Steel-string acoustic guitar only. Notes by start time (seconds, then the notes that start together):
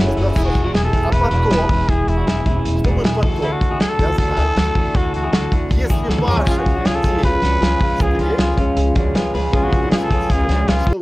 0.07 E4 F#4 C#5
0.36 E3 G#3 B3 E4
0.93 E3 G#3 B3 E4
1.30 E3 G#3 B3 E4
1.49 E3 G#3 B3 E4
1.68 E3 G#3 B3 E4
1.88 E3 G#3 B3 E4
2.45 E3 G#3 B3 E4
2.84 E3 G#3 B3 E4
3.03 E3 G#3 B3 E4
3.22 E3 A3 D4 F#4
3.41 D3 E3 A3 D4 F#4
3.98 E3 A3 D4 F#4
4.36 E3 A3 D4 F#4
4.56 E3 A3 D4 F#4
4.76 E3 A3 D4 F#4
4.94 D3 E3 A3 D4 F#4
5.51 E3 A3 D4 F#4
5.89 E3 A3 D4 F#4
6.08 E3 A3 D4 F#4
6.28 F3 G#3 C#4 F4
6.47 C#3 F3 G#3 C#4 F4
7.04 F3 G#3 C#4 F4
7.42 F3 G#3 C#4 F4
7.61 F3 G#3 C#4 F4
7.80 F3 G#3 C#4 F4
8.00 C#3 F3 G#3 C#4 F4
8.57 F3 G#3 C#4 F4
8.95 F3 G#3 C#4 F4
9.14 F3 G#3 C#4 F4
9.34 F3 G#3 C#4 F4
9.53 C#3 F3 G#3 C#4 F4
10.10 F3 G#3 C#4 F4
10.48 F3 G#3 C#4 F4
10.67 F3 G#3
10.86 F3 G#3 C#4 F4